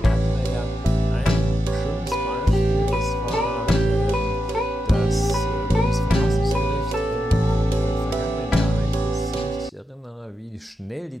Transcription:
<<
  \new Staff \with { instrumentName = "Clean electric guitar" } { \time 12/8 \key a \major \tempo 4. = 50 r2 r8 b'8 g'8 b'8 b'8 g'8 b'8 b'8 | g'8 b'8 b'8 g'8 b'8 a'2. r8 | }
  \new Staff \with { instrumentName = "Tine electric piano" } { \time 12/8 \key a \major <g' b' cis''>8 <g' b' cis''>8 <g' b' e''>8 <g' b' cis''>8 <g' b' cis''>8 <g' b' cis''>8 <g' b' cis''>8 <g' b' cis''>8 <g' b' cis''>8 <g' b' cis''>8 <g' b' cis''>8 <g' b' cis''>8 | <g' b' cis''>8 <g' b' cis''>8 <g' b' cis''>8 <g' b' cis''>8 <g' b' cis''>8 <g' b' cis''>8 <g' b' cis''>8 <g' b' cis''>8 <g' b' e''>8 <g' b' cis''>8 <g' b' cis''>8 <g' b' cis''>8 | }
  \new Staff \with { instrumentName = "Tonewheel organ" } { \time 12/8 \key a \major <b cis' g'>1. | <b cis' g'>1. | }
  \new Staff \with { instrumentName = "Clean electric guitar" } { \time 12/8 \key a \major <a, g cis' e'>8 r4 <a, g cis' e'>8 r2 r8 <a, g cis' e'>8 r4 | r4. <a, g cis' e'>8 r2 r8 <a, g cis' e'>8 r4 | }
  \new Staff \with { instrumentName = "Fingered electric bass" } { \clef bass \time 12/8 \key a \major a,,4 a,,8 a,,4. a,,4. a,,4. | a,,4 a,,8 a,,4. a,,4. a,,4. | }
  \new DrumStaff \with { instrumentName = "Drums" } \drummode { \time 12/8 <bd cymr>8 cymr8 cymr8 <cymr sn>8 cymr8 cymr8 <bd cymr>8 cymr8 <cymr sn>8 <cymr sn>8 cymr8 cymr8 | <bd cymr>8 cymr8 cymr8 <cymr sn>8 cymr8 cymr8 <bd cymr>8 cymr8 cymr8 <cymr sn>8 cymr8 <cymr sn>8 | }
>>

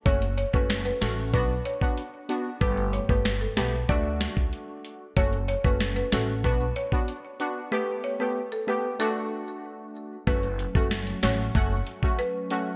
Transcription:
<<
  \new Staff \with { instrumentName = "Marimba" } { \time 4/4 \key fis \phrygian \tempo 4 = 94 cis''16 r16 cis''16 b'16 r16 b'16 a'16 r16 b'16 r16 cis''16 r4 r16 | b'16 r16 cis''16 b'16 r16 a'16 b'16 r16 d''8. r4 r16 | cis''16 r16 cis''16 b'16 r16 b'16 a'16 r16 b'16 r16 cis''16 r4 r16 | b'16 r16 cis''16 b'16 r16 a'16 b'16 r16 a'8. r4 r16 |
b'8 r16 a'16 r8 cis''16 r4 r16 b'8. r16 | }
  \new Staff \with { instrumentName = "Synth stab" } { \time 4/4 \key fis \phrygian <a cis' fis'>16 r8 <a cis' fis'>8. <a cis' fis'>8 <b d' fis'>16 r8 <b d' fis'>16 r8 <b d' fis'>16 r16 | <a b g'>8. <a b g'>16 r8 <a b g'>16 r16 <a d' fis'>4.~ <a d' fis'>16 r16 | <a cis' fis'>16 r8 <a cis' fis'>8. <a cis' fis'>8 <b d' fis'>16 r8 <b d' fis'>16 r8 <b d' fis'>16 r16 | <a b g'>8. <a b g'>16 r8 <a b g'>16 r16 <a d' fis'>4.~ <a d' fis'>16 r16 |
<a cis' fis'>16 r8 <a cis' fis'>8. <a cis' fis'>8 <a cis' fis'>16 r8 <a cis' fis'>16 r8 <a cis' fis'>16 r16 | }
  \new Staff \with { instrumentName = "Analog synth pad" } { \time 4/4 \key fis \phrygian r1 | r1 | r1 | r1 |
<fis a cis'>1 | }
  \new Staff \with { instrumentName = "Upright bass" } { \clef bass \time 4/4 \key fis \phrygian fis,,8. fis,,8. a,,8 b,,8 r4. | g,,8. g,,8. b,,8 d,8. cis,16 r4 | fis,,8. fis,,8. a,,8 b,,8 r4. | r1 |
fis,,8. fis,,8. a,,8 fis,,8 r4. | }
  \new DrumStaff \with { instrumentName = "Drums" } \drummode { \time 4/4 <hh bd>16 hh16 hh16 bd16 <hh sn>16 hh16 <hh sn>8 <hh bd>8 hh16 bd16 hh8 hh8 | <hh bd>16 hh16 hh16 bd16 <hh sn>16 hh16 <hh sn>8 <hh bd>8 <hh sn>16 bd16 hh8 hh8 | <hh bd>16 hh16 hh16 bd16 <hh sn>16 hh16 <hh sn>8 <hh bd>8 hh16 bd16 hh8 hh8 | r4 r4 r4 r4 |
<hh bd>16 hh16 hh16 bd16 <hh sn>16 hh16 <hh sn>8 <hh bd>8 hh16 bd16 hh8 hh8 | }
>>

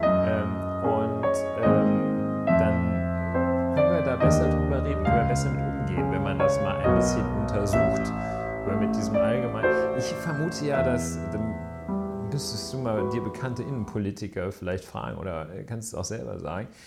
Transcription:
\new Staff \with { instrumentName = "Grand piano" } { \time 3/4 \key a \dorian \tempo 4 = 67 << { dis''4. cis''8 dis''4 | e''4. d''8 dis''4 | eis''4. cis''8 dis''4 | e''4. d''8 c''4 |
e''2 r4 | } \\ { fis,4 <cis' gis'>4 <gis, dis ais bis gis'>4 | f,4 <c' c''>4 <dis, ais d' g'>4 | cis,4 <cis' gis'>4 <b,, fis b fis' ais'>4 | a,,4 a4 <fis' a'>4 |
e,4 g4 <fis' b'>4 | } >> }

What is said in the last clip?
ähm, und ähm, dann äh, können wir da besser drüber reden, können wir besser mit umgehen, wenn man das mal ein bisschen untersucht. Weil mit diesem allgemeinen, ich vermute ja, dass müsstest du mal dir bekannte Innenpolitiker vielleicht fragen oder kannst es auch selber sagen.